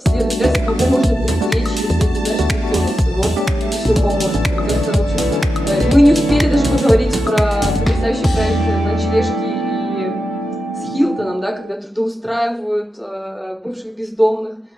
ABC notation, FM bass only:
X:1
M:4/4
L:1/16
Q:"Swing 16ths" 1/4=123
K:Edor
V:1 name="FM bass" clef=bass
E,, z2 D,, z2 E,, z B,,,2 E,, z4 E,, | E,, z2 D,, z2 E,, z B,,,2 E,, z4 B,,, | B,,, z2 A,,, z2 B,,, z F,,,2 B,,, z4 B,,, | B,,, z2 A,,, z2 B,,, z F,,,2 B,,, z3 F,,, F,,, |
E,, z2 E,,8- E,, z4 | z16 |]